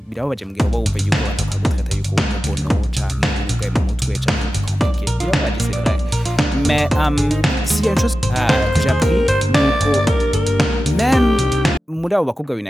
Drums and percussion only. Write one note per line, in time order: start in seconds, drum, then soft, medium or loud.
0.60 kick loud
0.60 closed hi-hat medium
0.73 closed hi-hat soft
0.86 closed hi-hat medium
0.99 closed hi-hat medium
1.12 kick loud
1.12 snare loud
1.12 closed hi-hat medium
1.25 closed hi-hat soft
1.39 closed hi-hat medium
1.52 closed hi-hat medium
1.65 kick loud
1.65 closed hi-hat medium
1.78 closed hi-hat soft
1.91 closed hi-hat medium
2.04 closed hi-hat medium
2.18 kick loud
2.18 snare loud
2.18 closed hi-hat soft
2.31 closed hi-hat soft
2.44 closed hi-hat medium
2.57 closed hi-hat medium
2.70 kick loud
2.70 closed hi-hat soft
2.83 closed hi-hat soft
2.97 closed hi-hat medium
3.10 closed hi-hat soft
3.23 kick loud
3.23 snare loud
3.23 closed hi-hat medium
3.36 closed hi-hat soft
3.49 closed hi-hat medium
3.62 closed hi-hat soft
3.76 kick loud
3.76 closed hi-hat medium
3.89 closed hi-hat soft
4.02 closed hi-hat medium
4.15 closed hi-hat medium
4.28 kick loud
4.28 snare loud
4.28 closed hi-hat soft
4.41 closed hi-hat soft
4.54 closed hi-hat medium
4.68 closed hi-hat medium
4.81 kick loud
4.81 closed hi-hat soft
4.94 closed hi-hat soft
5.07 closed hi-hat medium
5.20 closed hi-hat soft
5.33 kick loud
5.33 snare loud
5.33 closed hi-hat soft
5.47 closed hi-hat soft
5.60 closed hi-hat medium
5.73 closed hi-hat soft
5.86 kick loud
5.86 closed hi-hat soft
5.99 closed hi-hat soft
6.12 closed hi-hat medium
6.25 closed hi-hat soft
6.39 kick loud
6.39 snare loud
6.39 closed hi-hat soft
6.52 closed hi-hat soft
6.65 closed hi-hat medium
6.78 closed hi-hat soft
6.91 kick loud
6.91 closed hi-hat soft
7.04 closed hi-hat soft
7.18 closed hi-hat medium
7.31 closed hi-hat soft
7.44 kick loud
7.44 snare loud
7.44 closed hi-hat soft
7.57 closed hi-hat soft
7.70 closed hi-hat medium
7.83 closed hi-hat soft
7.97 kick loud
7.97 closed hi-hat soft
8.10 closed hi-hat soft
8.23 closed hi-hat medium
8.23 high tom medium
8.36 closed hi-hat soft
8.49 kick loud
8.49 snare loud
8.49 closed hi-hat soft
8.49 mid tom medium
8.62 closed hi-hat soft
8.62 mid tom medium
8.75 closed hi-hat medium
8.75 mid tom medium
8.89 closed hi-hat soft
8.89 mid tom medium
9.02 kick loud
9.02 closed hi-hat medium
9.28 closed hi-hat medium
9.41 closed hi-hat medium
9.54 kick loud
9.54 snare loud
9.54 closed hi-hat medium
9.81 closed hi-hat medium
9.94 closed hi-hat medium
10.07 kick loud
10.07 closed hi-hat medium
10.20 closed hi-hat soft
10.33 closed hi-hat medium
10.47 closed hi-hat medium
10.60 kick loud
10.60 snare loud
10.60 closed hi-hat medium
10.86 closed hi-hat medium
10.99 closed hi-hat medium
11.12 kick loud
11.12 closed hi-hat medium
11.39 closed hi-hat medium
11.52 closed hi-hat medium
11.65 kick loud
11.65 snare loud
11.65 closed hi-hat medium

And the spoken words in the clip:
Birababaje mu gihe uba wumva yuko abantu bakora gutreta yuko uri umubono canke uri ugaye mu mutwe canke uri compliqué. Birababaje c'est vrai. Mais um, s'il y a une chose euh, que j'ai appris ni uko même muri abo bakobwa